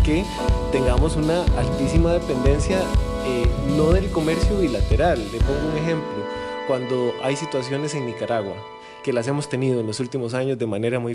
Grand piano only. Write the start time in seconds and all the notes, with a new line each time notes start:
Already playing: A3 B3 D4 F#4 C#5
0.38 A3 B3 D4 F#4 B4
0.73 A3 B3 D4 F#4 B4
1.47 G#3 B3 C#4 E4 B4
2.34 G#3 B3 C#4 E4 B4
2.69 G#3 B3 C#4 E4 B4
3.43 G#3 B3 C#4 E4 C#5
4.31 G#3 B3 C#4 E4 B4
5.39 A3 B3 D4 F#4 B4